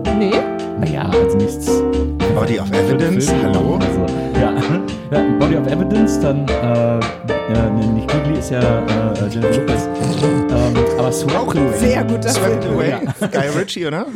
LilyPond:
<<
  \new Staff \with { instrumentName = "Nylon-string guitar" } { \time 4/4 \key f \major \tempo 4 = 112 << { <a e' g'>8 <a e' g'>4. <c' fis' bes'>8 r8 <c' fis' bes'>8 r8 | <d' f' bes'>8 r8 <d' f' bes'>8 r8 <bes e' g'>8 r8 <bes e' g'>4 | <a d' g'>4 r8 <a d' g'>4. <a d' g'>8 r8 | <ees' a' d''>4 r8 <ees' a' d''>4. <ees' a' d''>4 |
<d' a' c''>4 r8 <d' a' c''>4. <d' a' c''>4 | <d' g' bes'>4. <f' g' des''>4. <eis' g' cis''>4 | } \\ { f2 d2 | g2 c2 | f2 c2 | f2 c2 |
bes2 f2 | e2 a2 | } >> }
  \new Staff \with { instrumentName = "Upright bass" } { \clef bass \time 4/4 \key f \major f,8 f,4. d,4. d,8 | g,,8 g,,4. c,4. c,8 | f,4 f,4 c,4. f,16 r16 | f,4 f,4 c,4. f,16 r16 |
bes,,4 bes,,4 f,4. d,16 r16 | e,4 e,4 a,,4. bis,,16 r16 | }
  \new DrumStaff \with { instrumentName = "Drums" } \drummode { \time 4/4 <hh bd>8 <hh ss>8 hh8 <hh bd>8 <hh bd ss>8 hh8 hh8 <hh bd>8 | <hh bd ss>8 hh8 <hh ss>8 <hh bd>8 <hh bd>8 hh8 <hh ss>8 <hh bd>8 | <hh bd>8 <hh ss>8 hh8 <hh bd>8 <hh bd ss>8 hh8 hh8 <hh bd>8 | <hh bd ss>8 hh8 <hh ss>8 <hh bd>8 <hh bd>8 hh8 <hh ss>8 <hh bd>8 |
<hh bd>8 <hh ss>8 hh8 <hh bd>8 <hh bd ss>8 hh8 hh8 <hh bd>8 | <hh bd ss>8 hh8 <hh ss>8 <hh bd>8 <hh bd>8 hh8 <hh ss>8 <hh bd>8 | }
>>